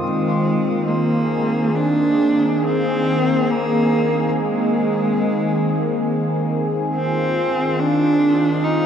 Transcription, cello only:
0.01 G#3
0.88 A#3
1.76 D4
2.63 C4
3.51 A#3
4.29 A#3
4.37 G#3
6.95 C4
7.80 D4
8.64 D#4

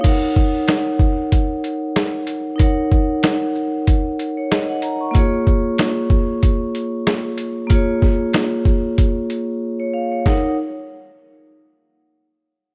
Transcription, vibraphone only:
0.01 D#4 A#4
0.06 C#5 F#5
2.56 D#4 A#4
2.61 C#5 F#5
4.37 C#5
4.51 D#5
4.69 F#5
4.82 A#5
5.01 C#6
5.11 A#3 F4
5.16 G#4 C#5
7.67 A#3 F4
7.72 G#4 C#5
9.80 C#5
9.94 F5
10.12 C#5
10.26 D#4 A#4 C#5 F#5

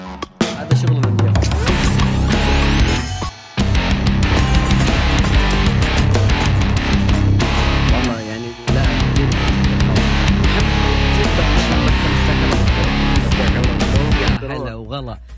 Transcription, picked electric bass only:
1.68 C1
1.84 C1
2.00 C1
2.32 C#1
2.80 E1
3.59 C1
3.75 F1
3.91 C1
4.07 C1
4.23 C1
4.39 C1
4.55 C1
4.71 C1
4.87 C#1
5.19 C1
5.35 G1
5.67 C1
5.82 C1
5.98 C1
6.30 E1
6.45 C1
6.61 C1
6.77 C1
6.94 C1
7.09 C1
7.41 C#1
7.89 E1
8.69 C1
8.85 F1
9.00 C1
9.16 C1
9.32 C1
9.48 C1
9.64 C1
9.80 C1
9.96 C#1
10.28 C1
10.44 G1
10.60 C#1
11.24 E1
11.40 G1
11.56 A#1
12.52 C1
12.68 A#1
12.84 C#1
13.16 C1
13.32 C1
13.48 C1
13.64 C1
13.80 C1
13.95 C1
14.12 G1
14.28 C1

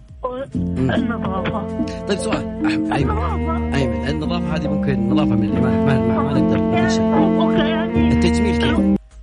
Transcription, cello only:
0.54 A3
3.00 A#3
4.23 F3
4.65 G3
5.51 A3
6.33 A3
7.93 A#3
8.75 G3

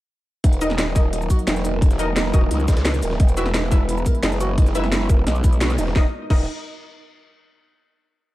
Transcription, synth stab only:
0.61 D#4 A#4 D#5
0.96 D#4 A#4 D#5
1.99 D#4 A#4 D#5
2.34 D#4 A#4 D#5
3.37 E4 B4 E5
3.72 E4 B4 E5
4.75 E4 B4 E5
5.96 D#4 A#4 D#5
6.30 D#4 A#4 D#5

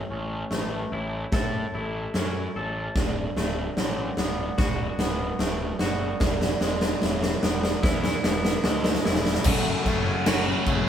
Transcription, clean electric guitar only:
Already playing: A2
0.10 C#4
0.51 A3
0.92 E4
1.33 A4
1.75 E4
2.16 C#4
2.56 A4
2.96 D2
3.37 A3
3.77 D3
4.18 B3
4.58 F#4
5.00 B3
5.40 A3
5.81 F#4
6.21 E2
6.62 G#3
7.02 E3
7.42 B3
7.83 E4
8.23 B3
8.64 G#3
9.05 E4
9.45 F#2
9.86 A3
10.28 F#4
10.67 A3

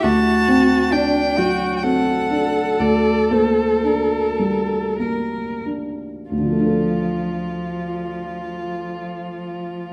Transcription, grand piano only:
0.04 D2
0.48 C4
0.93 D4
1.38 F#3
1.84 C4
2.31 D4
2.80 D2
3.31 A#3
3.84 D4
4.39 G3
5.00 A#3
5.66 D4
6.31 D2
6.38 D3
6.45 F3
6.52 A3
6.60 D4
6.66 A4

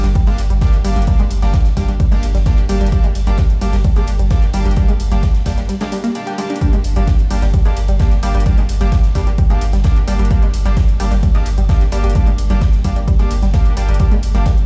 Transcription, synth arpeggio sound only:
0.04 G3
0.15 G3
0.27 G#3
0.50 G3
0.85 G3
0.96 G3
1.08 G3
1.19 G#3
1.42 G3
1.77 G3
1.89 G3
2.00 G3
2.12 G#3
2.35 G3
2.69 G3
2.81 G3
2.92 G3
3.04 G#3
3.27 G3
3.61 G3
3.73 G3
3.84 G3
3.96 G#3
4.19 G3
4.54 G3
4.65 G3
4.77 G3
4.89 G#3
5.12 G3
5.46 G3
5.58 G3
5.69 G3
5.81 G#3
5.92 G3
6.04 A#3
6.27 G4
6.38 G#3
6.50 D4
6.61 G3
6.73 G#3
6.96 G3
7.31 G3
7.42 G3
7.54 G3
7.65 G#3
7.88 G3
8.23 G3
8.35 G3
8.46 G3
8.58 G#3
8.81 G3
9.15 G3
9.27 G3
9.38 G3
9.50 G#3
9.73 G3
10.08 G3
10.19 G3
10.31 G3
10.42 G#3
10.65 G3
11.00 G3
11.12 G3
11.23 G3
11.35 G#3
11.58 G3
11.92 G3
12.04 G3
12.15 G3
12.27 G#3
12.50 G3
12.85 G3
12.96 G3
13.08 G3
13.19 G#3
13.42 G3
13.77 G3
13.89 G3
14.00 G3
14.12 G#3
14.35 G3
14.46 G3

